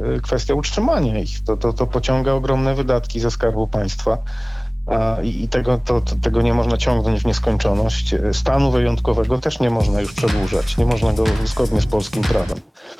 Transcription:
Already playing: G1
2.00 F1
5.90 A#1
9.80 F1, kick, mid tom, crash, shaker
9.94 shaker
10.04 open hi-hat
10.18 finger snap, mid tom, shaker
10.29 kick, clap, shaker
10.43 shaker
10.53 F1, open hi-hat
10.67 shaker
10.78 kick, shaker
10.91 finger snap, shaker
11.02 C2, kick, mid tom, open hi-hat
11.16 shaker
11.27 kick, clap, shaker
11.40 F1, shaker
11.51 open hi-hat
11.65 shaker
11.75 kick, mid tom, shaker
11.90 shaker
12.00 open hi-hat
12.13 finger snap, mid tom, shaker
12.24 kick, clap, shaker
12.38 shaker
12.49 F1, open hi-hat

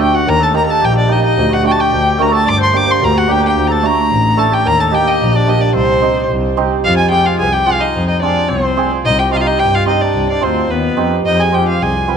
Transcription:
0.00 A3 D4 G4 A4 G5
0.13 F#4 F#5
0.27 D#2 A#4 A#5
0.41 A4 A5
0.53 A#3 D#4 G4 A#4 A#5
0.65 A4 A#5
0.70 A5
0.81 A#1 G4 G5
0.95 D4 D5
1.08 A#3 D#4 G4
1.12 D#5
1.22 D#4 D#5
1.37 D2
1.50 F#4 F#5
1.63 A3 D4 F#4 G5
1.72 A5
1.77 G4 G5
1.91 D2
2.18 A3 D4 F#4 A#4 A#5
2.32 A4 A5
2.45 G1 D5 D6
2.58 C5
2.63 C6
2.73 A#3 D4 G4 D6
2.87 C5
2.91 C6
3.01 D2 A#4 A#5
3.14 F#4 F#5
3.28 A#3 D4 G4 G5
3.46 G5
3.56 D2
3.67 A4 A#5
3.72 A5
3.83 A3 D4 F#4 A#5
4.11 A1
4.37 A3 D4 A4 A5
4.52 G4 G5
4.65 D#2 A#4 A#5
4.78 A4 A5
4.92 A#3 D#4 G4 G5
5.08 D#5
5.20 A#1
5.34 D4 D5
5.47 A#3 D#4 G4 D#5
5.60 D4 D5
5.74 C2 C4 C5
6.02 C4 D#4 G4
6.30 C2
6.57 C4 D#4 G4
6.84 F2 F4 F5
6.97 G#5
7.09 C4 F4 G4 G#4 G5
7.24 F4 F5
7.38 C2 G#4 B4 G#5
7.45 G#4
7.52 G4 G5
7.66 C4 F4 G#4 F5
7.80 D#4 D#5
7.95 F2
8.07 D#4 D#5
8.21 C4 D4 F4 G#4 D5
8.49 C2 C4 C5
8.57 B3
8.63 C4
8.77 C4 F4 G#4
9.04 C2 D#4 D#5
9.19 G4 G5
9.31 C4 D#4 F4 G4 F5
9.36 F4 D#5
9.41 F5
9.46 D#4 D#5
9.59 G2 G4 G5
9.74 F4 F5
9.86 C4 D#4 G4 D#5
10.02 D4 D5
10.14 C2
10.29 D4 D5
10.41 D2 C4 D#4 F4 C5
10.69 D#2 B3 B4
10.97 F2 C4 D#4 G4
11.25 F2 D#4 D#5
11.39 G#4 G#5
11.52 C4 F4 G4 G#4 G5
11.69 F5
11.79 C2 G#4 G#5
12.07 C4 F4 B4

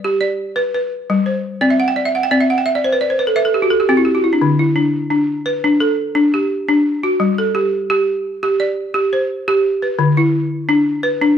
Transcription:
Already playing: D5
0.04 G4
0.21 D5
0.56 B4
0.74 B4
1.10 G3
1.26 C5
1.61 C4 D5
1.70 E5
1.80 F#5
1.88 G5
1.96 D5
2.05 E5
2.15 F#5
2.23 G5
2.31 C4 D5
2.41 E5
2.50 F#5
2.58 G5
2.66 E5
2.75 D5
2.84 C5
2.93 B4
3.01 D5
3.10 C5
3.19 B4
3.27 A4
3.36 B4 E5
3.45 A4
3.54 G4
3.62 F#4
3.71 A4
3.80 G4
3.89 C4 F#4
3.97 E4
4.05 G4
4.15 F#4
4.24 E4
4.33 D4
4.41 D3
4.59 E4
4.76 D4
5.11 D4
5.46 B4
5.64 D4
5.80 A4
6.15 D4
6.34 G4
6.68 D4
7.03 F#4
7.20 G3
7.38 A4
7.55 G4
7.90 G4
8.43 G4
8.60 D5
8.94 G4
9.13 C5
9.48 G4
9.82 B4
9.99 D3
10.17 E4
10.69 D4
11.03 B4
11.22 D4

